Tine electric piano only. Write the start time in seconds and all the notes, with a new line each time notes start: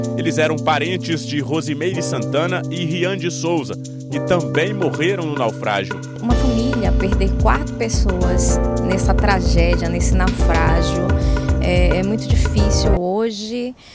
Already playing: A#2 A#3 C4 A4 D5
1.92 C3 C4 D#4
1.96 A#4 D5
4.10 C3 C4 D#4
4.14 A#4 D5
6.30 A#2 A#3 C4 A4 D5
8.21 A#2 A#3 C4 A4 C5
8.48 A#2 A#3 C4 A4 D5
10.39 A#2 A#3 C4 A4 D5
10.66 C3 C4 D#4 A#4 D5
12.57 C3 C4 D#4 A#4 D5
12.84 C3 C4 D#4 A#4 D#5
12.93 F5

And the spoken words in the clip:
Eles eram parentes de Rosimeire Santana e Rian de Souza, que também morreram no naufrágio. Uma família perder quatro pessoas nessa tragédia, nesse naufrágio, é, é muito difícil hoje